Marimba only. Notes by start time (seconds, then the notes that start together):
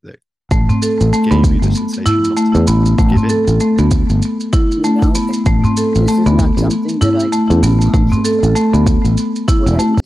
0.51 A3
0.69 C4
0.82 A4
1.13 A3
1.31 B3
2.06 E4
2.37 A3
2.67 B3
2.98 A3
3.17 C4
3.30 A4
3.61 A3
3.79 B3
4.53 E4
4.84 A3
5.15 B3
5.46 A3
5.65 C4
5.77 A4
6.08 A3
6.27 B3
7.01 E4
7.32 A3
7.63 B3
7.93 A3
8.12 C4
8.24 A4
8.56 A3
8.73 B3
9.48 E4
9.79 A3